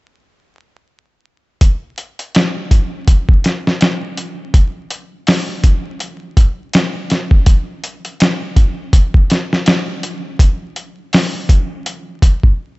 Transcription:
1.61 kick, closed hi-hat
1.98 closed hi-hat
2.19 closed hi-hat
2.35 snare, closed hi-hat
2.71 kick, closed hi-hat
3.08 kick, closed hi-hat
3.29 kick
3.44 snare, closed hi-hat
3.67 snare
3.81 snare, closed hi-hat
4.17 closed hi-hat
4.54 kick, closed hi-hat
4.91 closed hi-hat
5.27 snare, open hi-hat
5.64 kick, closed hi-hat
6.00 closed hi-hat
6.37 kick, closed hi-hat
6.73 snare, closed hi-hat
7.10 snare, closed hi-hat
7.31 kick
7.46 kick, closed hi-hat
7.84 closed hi-hat
8.05 closed hi-hat
8.20 snare, closed hi-hat
8.56 kick, closed hi-hat
8.93 kick, closed hi-hat
9.14 kick
9.30 snare, closed hi-hat
9.53 snare
9.66 snare, closed hi-hat
10.03 closed hi-hat
10.39 kick, closed hi-hat
10.76 closed hi-hat
11.13 snare, open hi-hat
11.49 kick, closed hi-hat
11.86 closed hi-hat
12.22 kick, closed hi-hat
12.43 kick

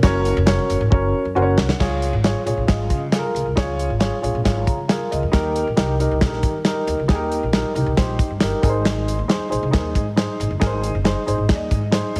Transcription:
0.03 F#1 C#4 F#4 A#4 C#5, kick, snare, closed hi-hat
0.25 closed hi-hat
0.37 F1
0.46 C#4 F#4 A#4 C#5, snare, closed hi-hat
0.70 F#1, closed hi-hat
0.81 G#1
0.90 F#1 C#4 F#4 A#4 C#5, kick
1.14 muted upright bass stroke
1.25 F#2
1.35 F#1 C#4 F#4 A#4 C5 F#5
1.42 C#5
1.58 C2, snare
1.69 snare
1.79 C#2 F4 G#4 C#5, kick, snare, crash
2.02 closed hi-hat
2.13 G#1
2.24 F4 G#4 C#5, snare, closed hi-hat
2.45 A#1 F4 G#4 C#5, closed hi-hat
2.57 A#1
2.67 G#1 F4 G#4 D#5, kick, snare, closed hi-hat
2.90 C#3, kick, closed hi-hat
3.12 F4 G#4 A4, snare, closed hi-hat
3.19 A#4
3.35 C#2, closed hi-hat
3.46 C2
3.56 C#2 D#4 G#4 C#5, kick, snare, closed hi-hat
3.61 F4
3.79 closed hi-hat
3.90 G#1
3.99 F4 G#4 C#5, snare, closed hi-hat
4.21 A#1 F4 G#4 C#5, closed hi-hat
4.35 A#1
4.44 G#1 F4 G#4 C#5, kick, snare, closed hi-hat
4.67 C#3 A#5, kick, closed hi-hat
4.88 F4 G#4 A#4 G#5, snare, closed hi-hat
5.11 C#2 D#5, closed hi-hat
5.23 F2
5.32 D#2 D#4 G4 A#4, kick, snare, closed hi-hat
5.56 closed hi-hat
5.67 A#1
5.76 C2 D#4 G4 A#4, snare, closed hi-hat
6.00 D#4 G4 A#4, closed hi-hat
6.11 C2
6.21 A#1 D#4 G4 A4, kick, snare, closed hi-hat
6.27 A#4
6.33 snare
6.43 D#3, kick, closed hi-hat
6.65 D#4 G4 A#4, snare, closed hi-hat
6.87 D#2, closed hi-hat
6.99 C#2
7.08 D#2 D#4 G4 G#4, kick, snare, closed hi-hat
7.15 A#4
7.32 closed hi-hat
7.43 A#1
7.53 D#4 G4 A#4, snare, closed hi-hat
7.74 C2 D#4 G4 A#4, closed hi-hat
7.86 C2
7.97 A#1 D#4 G4 C5, kick, snare, closed hi-hat
8.19 muted upright bass stroke, kick, closed hi-hat
8.30 G2
8.40 G1 D#4 G4 A#4, snare, closed hi-hat
8.62 G#1 D#4 G#4 A#4, kick, closed hi-hat
8.69 C5
8.85 snare, closed hi-hat
9.08 closed hi-hat
9.19 D#2
9.28 D#4 G#4 C5, snare, closed hi-hat
9.49 A#1 D#4 G#4 C5, closed hi-hat
9.63 C2
9.71 D#2 D#4 G#4 A#4, kick, snare, closed hi-hat
9.78 C5
9.95 G#2, kick, closed hi-hat
10.16 D#4 G#4 C5, snare, closed hi-hat
10.40 G#1, closed hi-hat
10.50 F#1
10.60 G#1 D#4 G#4 A#4, kick, snare, closed hi-hat
10.67 C5
10.83 closed hi-hat
10.95 F#1
11.04 D#4 G#4 C5, snare, closed hi-hat
11.26 G#1 D#4 G#4 C5, closed hi-hat
11.38 G#1
11.48 D#2 D#4 G#4 D5, kick, snare, closed hi-hat
11.55 D#5
11.71 G#2, kick, closed hi-hat
11.91 D#4 G#4 C5, snare, closed hi-hat
12.16 G#1, closed hi-hat

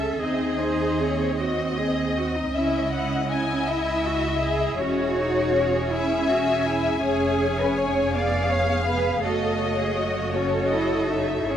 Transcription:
Already playing: C#2 C#4 G#4 A4 E5
0.20 D#2 C4 D#4 G#4 D#5
0.60 D#4 C5
1.01 C4 C#5
1.40 F#4 D#5
1.78 G#4
2.17 F#4
2.36 D#4
2.55 C#2 C#4 E4 E5
2.93 E4 F#5
3.31 E4 G#5
3.68 E4 E5
4.05 F#4
4.41 G#4
4.79 E1 C#4 F#4 G#4 C#5
5.18 D#4
5.54 C#4
5.92 E4 E5 G#5
6.28 F#4
6.66 E4
7.02 F1 C#4 G#4 C#5
7.60 B4
7.78 C#5
8.14 B3 G#4 D5 F5
8.51 C#5
8.88 B4
9.23 F#1 A3 F#4 A4 C#5 D#5
9.79 G#4
9.98 F#4
10.35 C#4 A4 C#5
10.71 E4 D#5
11.08 D#4 E5
11.46 G#1 C#4 E4 G#4 C#5 E5

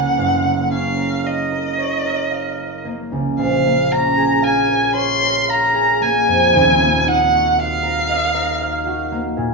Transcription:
Already playing: F#1 C#2 A#3 C#4 A#4 C#5 F#5
0.18 F#1
0.45 A#3
0.71 C#4 F5
0.97 A#4
1.24 D#5 F5
1.52 A#4
1.78 C#5
2.05 A#4
2.31 F5
2.58 A#4
2.85 A#3
3.12 C#2
3.38 A#1 F5
3.66 A#3
3.91 C#4 A#5
4.17 G#4
4.42 F5 G#5
4.69 A#4
4.94 C#5 C6
5.22 A#4
5.49 F5 A#5
5.74 G#4
6.01 A#3 G#5
6.28 F2
6.53 D#1 D#2
6.82 A#3
7.07 D#4 F#5
7.33 F#4
7.58 F5
7.83 A#4
8.09 D#5
8.34 A#4
8.61 F5
8.86 F#4
9.12 A#3
9.37 A#2

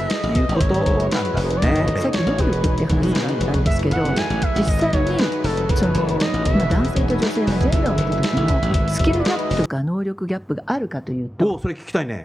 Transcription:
Already playing: E4 G#4 A4 B4 E5
0.09 D#5, snare, closed hi-hat
0.23 A1, closed hi-hat
0.35 D#5, kick, closed hi-hat
0.49 A1, closed hi-hat
0.54 C5
0.60 G#1 C#5, kick, closed hi-hat
0.74 closed hi-hat
0.86 F#1 D#4 F#4 G#4 B4, kick, closed hi-hat
0.99 D#4 F#4 G#4 B4, closed hi-hat
1.11 B4, snare, closed hi-hat
1.24 D#4 F#4 G#4 B4, closed hi-hat
1.37 F1, open hi-hat
1.50 closed hi-hat
1.56 D5
1.62 F#1 D#4 F#4 A4 C#5 D#5, kick, closed hi-hat
1.76 closed hi-hat
1.88 F#1, closed hi-hat
2.02 closed hi-hat
2.13 C#5, snare, closed hi-hat
2.27 A1, closed hi-hat
2.38 E1 D#4 F#4 G#4 B4, kick, closed hi-hat
2.53 closed hi-hat
2.64 kick, closed hi-hat
2.78 closed hi-hat
2.89 E1 D#4 F#4 G#4 B4, kick, closed hi-hat
3.02 D#4 F#4 G#4 B4, closed hi-hat
3.15 snare, closed hi-hat
3.28 D#4 F#4 G#4 B4, closed hi-hat
3.40 F1, closed hi-hat
3.54 kick, closed hi-hat
3.65 F#1 F#3 A3 E4 G#4 A4 B4 E5 G#5, kick, closed hi-hat
3.79 closed hi-hat
3.91 F#1 F#5, closed hi-hat
4.05 closed hi-hat
4.16 G#5, snare, closed hi-hat
4.30 A1, closed hi-hat
4.42 E5, kick, closed hi-hat
4.56 A1, closed hi-hat
4.67 G#1 D#3 G#3 F#4 B4 D#5, kick, closed hi-hat
4.81 closed hi-hat
4.93 F#1 D#4 F#4 G#4 B4 C#5, kick, closed hi-hat
5.06 D#4 F#4 G#4 B4, closed hi-hat
5.13 C#5
5.19 B4, snare, closed hi-hat
5.31 D#4 F#4 G#4 B4, closed hi-hat
5.44 F1 A4, open hi-hat
5.57 closed hi-hat
5.69 F#1 A3 B3 D#4 F#4 A4 B4 C#5, kick, closed hi-hat
5.83 closed hi-hat
5.95 F#1, closed hi-hat
6.09 closed hi-hat
6.20 D#5, snare, closed hi-hat
6.34 A1, closed hi-hat
6.45 E1 D#3 F#3 F#4 G#4 B4 E5 G#5, kick, closed hi-hat
6.60 closed hi-hat
6.71 kick, closed hi-hat
6.85 closed hi-hat
6.96 E1 D#4 F#4 G#4 C#5, kick, closed hi-hat
7.09 D#4 F#4 G#4 B4, closed hi-hat
7.22 snare, closed hi-hat
7.35 D#4 F#4 G#4 B4, closed hi-hat
7.47 F1, open hi-hat
7.61 kick, closed hi-hat
7.72 F#1 F#3 A3 E4 G#4 A4 B4 E5, kick, closed hi-hat
7.86 closed hi-hat
7.98 F#1, closed hi-hat
8.12 closed hi-hat
8.23 snare, closed hi-hat
8.37 A1, closed hi-hat
8.48 kick, closed hi-hat
8.62 A1, closed hi-hat
8.74 G#1 D#3 G#3 F#4, kick, closed hi-hat
8.88 closed hi-hat
8.99 F#1 D#4 F#4 G#4 B4, kick, closed hi-hat
9.13 D#4 F#4 G#4 B4, closed hi-hat
9.19 D5
9.25 D#5, snare, closed hi-hat
9.38 D#4 F#4 G#4 B4, closed hi-hat
9.51 F1, open hi-hat

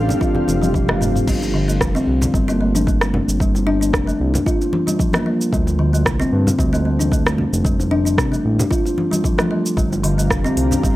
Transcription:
Already playing: A1 A3 C4 G4 A4 F5
0.09 high bongo, low conga, shaker
0.21 F4, kick, high tom, shaker
0.35 high tom, high bongo, low conga
0.48 F1, high conga, shaker
0.62 G3, mid tom, high conga, shaker
0.74 F3, kick, mid tom, shaker
0.89 A3, cross-stick, mid tom, high conga
1.01 A3, mid tom, shaker
1.16 mid tom, shaker
1.27 G1 G3, kick, crash, shaker
1.42 high bongo, shaker
1.54 D3
1.68 A3, shaker
1.81 F1, kick, cross-stick, shaker
1.95 C4, shaker
2.07 C2
2.21 high bongo, low conga, shaker
2.34 G1 G3, kick, shaker
2.48 A#3, high bongo, shaker
2.61 A3
2.75 D4, high conga, shaker
2.87 A3, kick, shaker
3.01 cross-stick, high bongo, shaker
3.14 low conga
3.28 G1, shaker
3.40 G3, kick, shaker
3.55 high bongo, shaker
3.67 D4
3.81 D4, shaker
3.93 F1, kick, cross-stick, shaker
4.07 A3, shaker
4.20 C2
4.34 high bongo, low conga, shaker
4.46 F4, kick, shaker
4.61 high bongo, shaker
4.73 high conga
4.87 G3, high conga, shaker
4.99 F3, kick, shaker
5.13 A#3, cross-stick, high conga, shaker
5.26 A#3
5.41 shaker
5.53 D2 G3, kick, shaker
5.67 high bongo, shaker
5.79 D3
5.93 A3, shaker
6.06 C2, kick, cross-stick, shaker
6.20 C4, shaker
6.32 G2
6.47 high bongo, low conga, shaker
6.58 D2 G3, kick, shaker
6.73 A3, high bongo, shaker
6.85 A3
6.99 D4, high conga, shaker
7.12 A3, kick, shaker
7.26 cross-stick, high bongo, shaker
7.38 low conga
7.53 F1, shaker
7.65 G3, kick, shaker
7.80 high bongo, shaker
7.91 D4
8.05 D4, shaker
8.18 C2, kick, cross-stick, shaker
8.32 A3, high conga, shaker
8.45 A1
8.59 high bongo, low conga, shaker
8.71 F4, kick, shaker
8.86 high bongo, shaker
8.98 high conga
9.11 G3, high conga, shaker
9.24 F3, kick, shaker
9.38 A3, cross-stick, high conga, shaker
9.51 A3
9.66 shaker
9.77 G1 G3 D4 G4 F5 A#5, kick, shaker
9.93 high bongo, shaker
10.03 D3, open hi-hat
10.18 A3, shaker
10.30 F1, kick, cross-stick, shaker
10.44 C4, shaker
10.57 C2, open hi-hat
10.71 high bongo, low conga, shaker
10.83 G1 G3, kick, shaker

